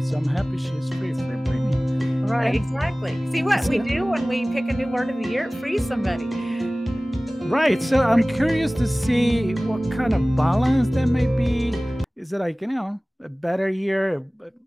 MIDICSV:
0, 0, Header, 1, 5, 480
1, 0, Start_track
1, 0, Tempo, 540541
1, 1293, Time_signature, 4, 2, 24, 8
1, 10692, End_track
2, 0, Start_track
2, 0, Title_t, "Vibraphone"
2, 0, Program_c, 0, 11
2, 7056, Note_on_c, 0, 72, 78
2, 7537, Note_on_c, 0, 69, 77
2, 7551, Note_off_c, 0, 72, 0
2, 8460, Note_off_c, 0, 69, 0
2, 8501, Note_on_c, 0, 69, 68
2, 8978, Note_on_c, 0, 67, 75
2, 8992, Note_off_c, 0, 69, 0
2, 9446, Note_off_c, 0, 67, 0
2, 9457, Note_on_c, 0, 67, 77
2, 9702, Note_off_c, 0, 67, 0
2, 9702, Note_on_c, 0, 70, 86
2, 9929, Note_on_c, 0, 72, 87
2, 9944, Note_off_c, 0, 70, 0
2, 10153, Note_off_c, 0, 72, 0
2, 10177, Note_on_c, 0, 69, 79
2, 10419, Note_on_c, 0, 67, 73
2, 10421, Note_off_c, 0, 69, 0
2, 10638, Note_off_c, 0, 67, 0
2, 10666, Note_on_c, 0, 67, 76
2, 10692, Note_off_c, 0, 67, 0
2, 10692, End_track
3, 0, Start_track
3, 0, Title_t, "Steel-string acoustic guitar"
3, 0, Program_c, 1, 25
3, 0, Note_on_c, 1, 48, 61
3, 0, Note_on_c, 1, 72, 54
3, 95, Note_on_c, 1, 64, 48
3, 332, Note_on_c, 1, 60, 46
3, 573, Note_off_c, 1, 72, 0
3, 576, Note_on_c, 1, 72, 53
3, 800, Note_off_c, 1, 64, 0
3, 811, Note_on_c, 1, 64, 54
3, 1045, Note_off_c, 1, 60, 0
3, 1049, Note_on_c, 1, 60, 51
3, 1285, Note_off_c, 1, 48, 0
3, 1296, Note_on_c, 1, 48, 67
3, 1298, Note_off_c, 1, 72, 0
3, 1301, Note_on_c, 1, 72, 57
3, 1532, Note_off_c, 1, 64, 0
3, 1543, Note_on_c, 1, 64, 49
3, 1772, Note_off_c, 1, 72, 0
3, 1775, Note_on_c, 1, 72, 52
3, 2007, Note_off_c, 1, 64, 0
3, 2018, Note_on_c, 1, 64, 50
3, 2258, Note_off_c, 1, 60, 0
3, 2261, Note_on_c, 1, 60, 50
3, 2497, Note_off_c, 1, 72, 0
3, 2500, Note_on_c, 1, 72, 56
3, 2733, Note_off_c, 1, 64, 0
3, 2744, Note_on_c, 1, 64, 55
3, 2984, Note_off_c, 1, 60, 0
3, 2988, Note_on_c, 1, 60, 48
3, 3217, Note_off_c, 1, 48, 0
3, 3233, Note_on_c, 1, 58, 75
3, 3234, Note_off_c, 1, 72, 0
3, 3238, Note_on_c, 1, 72, 63
3, 3268, Note_off_c, 1, 64, 0
3, 3469, Note_on_c, 1, 65, 52
3, 3716, Note_off_c, 1, 72, 0
3, 3720, Note_on_c, 1, 72, 56
3, 3943, Note_off_c, 1, 65, 0
3, 3965, Note_on_c, 1, 65, 52
3, 4182, Note_off_c, 1, 60, 0
3, 4185, Note_on_c, 1, 60, 49
3, 4429, Note_off_c, 1, 72, 0
3, 4432, Note_on_c, 1, 72, 56
3, 4644, Note_off_c, 1, 65, 0
3, 4654, Note_on_c, 1, 65, 56
3, 4899, Note_off_c, 1, 60, 0
3, 4902, Note_on_c, 1, 60, 48
3, 5124, Note_off_c, 1, 58, 0
3, 5134, Note_on_c, 1, 58, 71
3, 5138, Note_off_c, 1, 72, 0
3, 5142, Note_on_c, 1, 72, 58
3, 5376, Note_off_c, 1, 65, 0
3, 5389, Note_on_c, 1, 65, 49
3, 5622, Note_off_c, 1, 72, 0
3, 5626, Note_on_c, 1, 72, 56
3, 5852, Note_off_c, 1, 65, 0
3, 5863, Note_on_c, 1, 65, 50
3, 6094, Note_off_c, 1, 60, 0
3, 6098, Note_on_c, 1, 60, 52
3, 6341, Note_off_c, 1, 72, 0
3, 6344, Note_on_c, 1, 70, 56
3, 6464, Note_off_c, 1, 70, 0
3, 6464, Note_on_c, 1, 72, 47
3, 6567, Note_off_c, 1, 65, 0
3, 6578, Note_on_c, 1, 65, 50
3, 6821, Note_off_c, 1, 60, 0
3, 6824, Note_on_c, 1, 60, 51
3, 7047, Note_off_c, 1, 72, 0
3, 7054, Note_on_c, 1, 45, 75
3, 7056, Note_off_c, 1, 58, 0
3, 7058, Note_on_c, 1, 72, 59
3, 7106, Note_off_c, 1, 65, 0
3, 7293, Note_off_c, 1, 60, 0
3, 7296, Note_on_c, 1, 60, 47
3, 7541, Note_on_c, 1, 64, 50
3, 7767, Note_off_c, 1, 72, 0
3, 7771, Note_on_c, 1, 72, 56
3, 8016, Note_on_c, 1, 57, 58
3, 8252, Note_off_c, 1, 64, 0
3, 8256, Note_on_c, 1, 64, 51
3, 8492, Note_off_c, 1, 60, 0
3, 8496, Note_on_c, 1, 60, 57
3, 8744, Note_off_c, 1, 72, 0
3, 8747, Note_on_c, 1, 72, 59
3, 8973, Note_off_c, 1, 45, 0
3, 8997, Note_off_c, 1, 72, 0
3, 8997, Note_on_c, 1, 48, 73
3, 9000, Note_on_c, 1, 72, 59
3, 9023, Note_off_c, 1, 57, 0
3, 9228, Note_off_c, 1, 60, 0
3, 9232, Note_on_c, 1, 60, 51
3, 9463, Note_off_c, 1, 64, 0
3, 9466, Note_on_c, 1, 64, 52
3, 9693, Note_off_c, 1, 72, 0
3, 9704, Note_on_c, 1, 72, 59
3, 9937, Note_on_c, 1, 55, 55
3, 10179, Note_off_c, 1, 64, 0
3, 10182, Note_on_c, 1, 64, 51
3, 10405, Note_off_c, 1, 60, 0
3, 10416, Note_on_c, 1, 60, 59
3, 10639, Note_off_c, 1, 72, 0
3, 10650, Note_on_c, 1, 72, 61
3, 10692, Note_off_c, 1, 48, 0
3, 10692, Note_off_c, 1, 55, 0
3, 10692, Note_off_c, 1, 60, 0
3, 10692, Note_off_c, 1, 64, 0
3, 10692, Note_off_c, 1, 72, 0
3, 10692, End_track
4, 0, Start_track
4, 0, Title_t, "Fingered electric bass"
4, 0, Program_c, 2, 33
4, 7059, Note_on_c, 2, 33, 90
4, 7353, Note_off_c, 2, 33, 0
4, 7417, Note_on_c, 2, 34, 69
4, 7712, Note_off_c, 2, 34, 0
4, 7783, Note_on_c, 2, 36, 77
4, 7977, Note_off_c, 2, 36, 0
4, 8022, Note_on_c, 2, 33, 81
4, 8217, Note_off_c, 2, 33, 0
4, 8258, Note_on_c, 2, 33, 73
4, 8650, Note_off_c, 2, 33, 0
4, 8734, Note_on_c, 2, 34, 74
4, 8931, Note_off_c, 2, 34, 0
4, 8979, Note_on_c, 2, 36, 96
4, 9272, Note_off_c, 2, 36, 0
4, 9338, Note_on_c, 2, 38, 70
4, 9631, Note_off_c, 2, 38, 0
4, 9698, Note_on_c, 2, 40, 82
4, 9892, Note_off_c, 2, 40, 0
4, 9939, Note_on_c, 2, 36, 82
4, 10133, Note_off_c, 2, 36, 0
4, 10180, Note_on_c, 2, 36, 86
4, 10569, Note_off_c, 2, 36, 0
4, 10654, Note_on_c, 2, 31, 72
4, 10692, Note_off_c, 2, 31, 0
4, 10692, End_track
5, 0, Start_track
5, 0, Title_t, "Drums"
5, 99, Note_on_c, 9, 82, 41
5, 188, Note_off_c, 9, 82, 0
5, 213, Note_on_c, 9, 82, 43
5, 301, Note_off_c, 9, 82, 0
5, 333, Note_on_c, 9, 36, 78
5, 335, Note_on_c, 9, 82, 63
5, 421, Note_off_c, 9, 36, 0
5, 423, Note_off_c, 9, 82, 0
5, 568, Note_on_c, 9, 82, 42
5, 656, Note_off_c, 9, 82, 0
5, 810, Note_on_c, 9, 82, 62
5, 813, Note_on_c, 9, 37, 92
5, 899, Note_off_c, 9, 82, 0
5, 902, Note_off_c, 9, 37, 0
5, 1053, Note_on_c, 9, 82, 46
5, 1142, Note_off_c, 9, 82, 0
5, 1291, Note_on_c, 9, 82, 59
5, 1295, Note_on_c, 9, 36, 94
5, 1379, Note_off_c, 9, 82, 0
5, 1384, Note_off_c, 9, 36, 0
5, 1526, Note_on_c, 9, 82, 43
5, 1536, Note_on_c, 9, 36, 83
5, 1615, Note_off_c, 9, 82, 0
5, 1625, Note_off_c, 9, 36, 0
5, 1665, Note_on_c, 9, 82, 42
5, 1754, Note_off_c, 9, 82, 0
5, 1781, Note_on_c, 9, 82, 63
5, 1785, Note_on_c, 9, 37, 93
5, 1869, Note_off_c, 9, 82, 0
5, 1873, Note_off_c, 9, 37, 0
5, 2023, Note_on_c, 9, 82, 41
5, 2111, Note_off_c, 9, 82, 0
5, 2255, Note_on_c, 9, 36, 78
5, 2258, Note_on_c, 9, 82, 64
5, 2344, Note_off_c, 9, 36, 0
5, 2347, Note_off_c, 9, 82, 0
5, 2493, Note_on_c, 9, 82, 43
5, 2495, Note_on_c, 9, 36, 78
5, 2582, Note_off_c, 9, 82, 0
5, 2583, Note_off_c, 9, 36, 0
5, 2732, Note_on_c, 9, 82, 63
5, 2735, Note_on_c, 9, 37, 93
5, 2821, Note_off_c, 9, 82, 0
5, 2824, Note_off_c, 9, 37, 0
5, 2975, Note_on_c, 9, 82, 42
5, 3063, Note_off_c, 9, 82, 0
5, 3097, Note_on_c, 9, 82, 42
5, 3186, Note_off_c, 9, 82, 0
5, 3217, Note_on_c, 9, 36, 102
5, 3219, Note_on_c, 9, 82, 56
5, 3305, Note_off_c, 9, 36, 0
5, 3308, Note_off_c, 9, 82, 0
5, 3450, Note_on_c, 9, 82, 42
5, 3456, Note_on_c, 9, 36, 88
5, 3539, Note_off_c, 9, 82, 0
5, 3545, Note_off_c, 9, 36, 0
5, 3697, Note_on_c, 9, 82, 66
5, 3701, Note_on_c, 9, 37, 97
5, 3786, Note_off_c, 9, 82, 0
5, 3790, Note_off_c, 9, 37, 0
5, 3943, Note_on_c, 9, 82, 43
5, 4032, Note_off_c, 9, 82, 0
5, 4173, Note_on_c, 9, 36, 76
5, 4175, Note_on_c, 9, 82, 60
5, 4262, Note_off_c, 9, 36, 0
5, 4264, Note_off_c, 9, 82, 0
5, 4415, Note_on_c, 9, 82, 40
5, 4504, Note_off_c, 9, 82, 0
5, 4650, Note_on_c, 9, 82, 67
5, 4653, Note_on_c, 9, 37, 93
5, 4739, Note_off_c, 9, 82, 0
5, 4742, Note_off_c, 9, 37, 0
5, 4777, Note_on_c, 9, 37, 29
5, 4865, Note_off_c, 9, 37, 0
5, 4888, Note_on_c, 9, 82, 43
5, 4977, Note_off_c, 9, 82, 0
5, 5129, Note_on_c, 9, 82, 60
5, 5132, Note_on_c, 9, 36, 103
5, 5218, Note_off_c, 9, 82, 0
5, 5221, Note_off_c, 9, 36, 0
5, 5364, Note_on_c, 9, 82, 40
5, 5373, Note_on_c, 9, 36, 87
5, 5453, Note_off_c, 9, 82, 0
5, 5462, Note_off_c, 9, 36, 0
5, 5492, Note_on_c, 9, 82, 41
5, 5581, Note_off_c, 9, 82, 0
5, 5605, Note_on_c, 9, 82, 67
5, 5609, Note_on_c, 9, 37, 93
5, 5693, Note_off_c, 9, 82, 0
5, 5697, Note_off_c, 9, 37, 0
5, 5856, Note_on_c, 9, 82, 41
5, 5945, Note_off_c, 9, 82, 0
5, 6095, Note_on_c, 9, 36, 72
5, 6096, Note_on_c, 9, 82, 59
5, 6183, Note_off_c, 9, 36, 0
5, 6184, Note_off_c, 9, 82, 0
5, 6332, Note_on_c, 9, 82, 42
5, 6335, Note_on_c, 9, 36, 81
5, 6421, Note_off_c, 9, 82, 0
5, 6424, Note_off_c, 9, 36, 0
5, 6455, Note_on_c, 9, 82, 57
5, 6544, Note_off_c, 9, 82, 0
5, 6935, Note_on_c, 9, 38, 77
5, 7023, Note_off_c, 9, 38, 0
5, 7053, Note_on_c, 9, 82, 59
5, 7057, Note_on_c, 9, 36, 103
5, 7063, Note_on_c, 9, 54, 26
5, 7141, Note_off_c, 9, 82, 0
5, 7146, Note_off_c, 9, 36, 0
5, 7152, Note_off_c, 9, 54, 0
5, 7294, Note_on_c, 9, 82, 42
5, 7297, Note_on_c, 9, 54, 29
5, 7383, Note_off_c, 9, 82, 0
5, 7386, Note_off_c, 9, 54, 0
5, 7426, Note_on_c, 9, 82, 45
5, 7515, Note_off_c, 9, 82, 0
5, 7536, Note_on_c, 9, 54, 72
5, 7540, Note_on_c, 9, 82, 68
5, 7544, Note_on_c, 9, 37, 100
5, 7625, Note_off_c, 9, 54, 0
5, 7629, Note_off_c, 9, 82, 0
5, 7633, Note_off_c, 9, 37, 0
5, 7777, Note_on_c, 9, 54, 42
5, 7781, Note_on_c, 9, 36, 74
5, 7787, Note_on_c, 9, 82, 42
5, 7866, Note_off_c, 9, 54, 0
5, 7869, Note_off_c, 9, 36, 0
5, 7876, Note_off_c, 9, 82, 0
5, 7906, Note_on_c, 9, 82, 49
5, 7995, Note_off_c, 9, 82, 0
5, 8016, Note_on_c, 9, 54, 45
5, 8020, Note_on_c, 9, 36, 77
5, 8021, Note_on_c, 9, 82, 61
5, 8105, Note_off_c, 9, 54, 0
5, 8109, Note_off_c, 9, 36, 0
5, 8110, Note_off_c, 9, 82, 0
5, 8253, Note_on_c, 9, 54, 46
5, 8257, Note_on_c, 9, 82, 42
5, 8259, Note_on_c, 9, 36, 85
5, 8342, Note_off_c, 9, 54, 0
5, 8346, Note_off_c, 9, 82, 0
5, 8348, Note_off_c, 9, 36, 0
5, 8491, Note_on_c, 9, 54, 81
5, 8492, Note_on_c, 9, 82, 66
5, 8495, Note_on_c, 9, 37, 100
5, 8580, Note_off_c, 9, 54, 0
5, 8581, Note_off_c, 9, 82, 0
5, 8584, Note_off_c, 9, 37, 0
5, 8732, Note_on_c, 9, 82, 45
5, 8735, Note_on_c, 9, 54, 44
5, 8821, Note_off_c, 9, 82, 0
5, 8824, Note_off_c, 9, 54, 0
5, 8975, Note_on_c, 9, 82, 64
5, 8977, Note_on_c, 9, 54, 27
5, 8978, Note_on_c, 9, 36, 105
5, 9064, Note_off_c, 9, 82, 0
5, 9065, Note_off_c, 9, 54, 0
5, 9067, Note_off_c, 9, 36, 0
5, 9212, Note_on_c, 9, 82, 44
5, 9216, Note_on_c, 9, 54, 31
5, 9301, Note_off_c, 9, 82, 0
5, 9305, Note_off_c, 9, 54, 0
5, 9347, Note_on_c, 9, 82, 42
5, 9436, Note_off_c, 9, 82, 0
5, 9450, Note_on_c, 9, 54, 70
5, 9459, Note_on_c, 9, 82, 70
5, 9463, Note_on_c, 9, 37, 109
5, 9539, Note_off_c, 9, 54, 0
5, 9548, Note_off_c, 9, 82, 0
5, 9552, Note_off_c, 9, 37, 0
5, 9694, Note_on_c, 9, 54, 45
5, 9708, Note_on_c, 9, 82, 45
5, 9783, Note_off_c, 9, 54, 0
5, 9796, Note_off_c, 9, 82, 0
5, 9822, Note_on_c, 9, 82, 50
5, 9910, Note_off_c, 9, 82, 0
5, 9939, Note_on_c, 9, 36, 77
5, 9941, Note_on_c, 9, 54, 49
5, 9944, Note_on_c, 9, 82, 69
5, 10028, Note_off_c, 9, 36, 0
5, 10030, Note_off_c, 9, 54, 0
5, 10033, Note_off_c, 9, 82, 0
5, 10170, Note_on_c, 9, 54, 49
5, 10179, Note_on_c, 9, 36, 82
5, 10179, Note_on_c, 9, 82, 44
5, 10259, Note_off_c, 9, 54, 0
5, 10267, Note_off_c, 9, 36, 0
5, 10268, Note_off_c, 9, 82, 0
5, 10297, Note_on_c, 9, 82, 58
5, 10386, Note_off_c, 9, 82, 0
5, 10407, Note_on_c, 9, 54, 78
5, 10416, Note_on_c, 9, 82, 67
5, 10419, Note_on_c, 9, 37, 108
5, 10496, Note_off_c, 9, 54, 0
5, 10505, Note_off_c, 9, 82, 0
5, 10508, Note_off_c, 9, 37, 0
5, 10542, Note_on_c, 9, 37, 30
5, 10631, Note_off_c, 9, 37, 0
5, 10651, Note_on_c, 9, 54, 47
5, 10655, Note_on_c, 9, 36, 88
5, 10656, Note_on_c, 9, 82, 46
5, 10692, Note_off_c, 9, 36, 0
5, 10692, Note_off_c, 9, 54, 0
5, 10692, Note_off_c, 9, 82, 0
5, 10692, End_track
0, 0, End_of_file